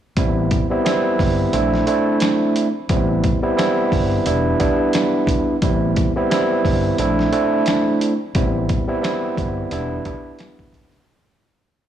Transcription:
0.17 A1 G3 B3 C4 E4, kick, closed hi-hat
0.51 kick, closed hi-hat
0.70 G3 B3 C4 E4
0.84 G3 B3 C4 E4, snare, closed hi-hat
1.19 G1, kick, open hi-hat
1.53 A#1 A3 C4 D4 E4, closed hi-hat
1.74 snare
1.87 A3 C4 D4 E4, closed hi-hat
2.20 snare, closed hi-hat
2.56 closed hi-hat
2.89 A1 G3 B3 C4 E4, kick, closed hi-hat
3.24 kick, closed hi-hat
3.42 G3 B3 C4 E4
3.57 G3 B3 C4 E4, snare, closed hi-hat
3.92 G1, kick, open hi-hat
4.26 E1 G3 B3 D4 E4, closed hi-hat
4.60 G3 B3 D4 E4, kick, closed hi-hat
4.93 snare, closed hi-hat
5.27 kick, closed hi-hat
5.62 A1 G3 B3 C4 E4, kick, closed hi-hat
5.96 kick, closed hi-hat
6.16 G3 B3 C4 E4
6.30 G3 B3 C4 E4, snare, closed hi-hat
6.65 G1, kick, open hi-hat
6.98 A#1 A3 C4 D4 E4, closed hi-hat
7.19 snare
7.32 A3 C4 D4 E4, closed hi-hat
7.66 snare, closed hi-hat
8.01 closed hi-hat
8.35 A1 G3 B3 C4 E4, kick, closed hi-hat
8.69 kick, closed hi-hat
8.88 G3 B3 C4 E4
9.02 G3 B3 C4 E4, snare, closed hi-hat
9.37 G1, kick, closed hi-hat
9.71 E1 G3 B3 D4 E4, closed hi-hat
10.05 G3 B3 D4 E4, kick, closed hi-hat
10.39 snare, closed hi-hat
10.59 kick
10.73 kick, closed hi-hat
10.92 closed hi-hat

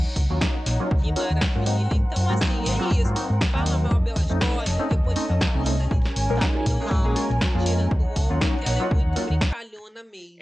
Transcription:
Already playing: D#4 C#5 F#5
0.16 C#2, kick, open hi-hat
0.30 D#2 F#3 A#3 C#4 F4
0.41 F#3 A#3 D#4, kick, snare
0.66 A#1, snare, open hi-hat
0.80 F#3 A#3 C#4 F4
0.91 C#2, kick
1.05 D#2
1.16 F#3 A#3 C#4 F4, open hi-hat
1.30 D#2
1.41 kick, snare
1.55 G#2 F#3 A#3 C#4 F4
1.66 F#3 A#3 C4 D#4 A#4, open hi-hat
1.91 G#2, kick
2.16 F#2, open hi-hat
2.30 G#2 F#3 A#3 C4 F#4
2.41 F#3 A#3 C4 D#4, kick, snare
2.66 G#1, open hi-hat
2.79 F#3 A#3 C4 F4
2.91 F#2, kick
3.04 G#2 F#3 A#3 C4 F4
3.15 F#3 A#3 C4 D#4, open hi-hat
3.30 G#2
3.41 kick, snare
3.55 D#2 F#3 A#3 C4 D#4
3.66 open hi-hat
3.91 F2 C#4 A4 D#5, kick
4.16 D#2, kick, open hi-hat
4.29 F2 A3 C4 C#4 D#4
4.40 A3 C4 C#4, kick, snare
4.66 F1, snare, open hi-hat
4.79 A3 C4 C#4 D#4
4.91 D#2, kick
5.05 F2
5.16 A3 C4 C#4 D#4, open hi-hat
5.30 F2
5.41 kick, snare
5.55 C2 A3 C4 C#4 D#4
5.66 A3 C4 C#4 D#4, open hi-hat
5.91 A#1 A#4 G#5, kick
6.05 snare
6.16 G#1, open hi-hat
6.30 A#1 G#3 A#3 C#4 A#4
6.41 G#3 A#3 C#4 D#4, kick, snare
6.66 A#2, kick, open hi-hat
6.80 G#3 A#3 C#4 G#4
6.91 G#2, kick
7.05 A#1 G#3 A#3 C#4 G#4
7.16 G#3 A#3 C#4 F4, open hi-hat
7.30 A#1
7.41 kick, snare
7.55 F2 G#3 A#3 C#4 F4
7.66 open hi-hat
7.91 D#2 D#4 C#5 F#5, kick
8.16 C#2, kick, open hi-hat
8.30 D#2 F#3 A#3 C#4 F4
8.41 F#3 A#3 C#4 D#4, kick, snare
8.66 A#1, snare, open hi-hat
8.80 F#3 A#3 C#4 F4
8.91 C#2, kick
9.05 D#2
9.16 F#3 A#3 C#4 F4, open hi-hat
9.30 D#2
9.41 kick, snare

